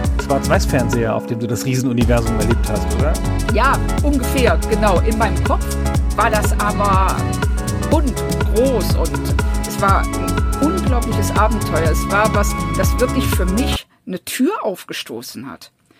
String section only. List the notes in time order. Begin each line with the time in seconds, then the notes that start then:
0.04 C#3 E3 G#3 E4
2.01 C#3 F#3 E4
3.97 C#3 E3 G#3 E4
5.95 D3 F#3 B3 F#4
7.92 C#3 E3 G#3 E4
9.88 F#3
11.85 E3 G#3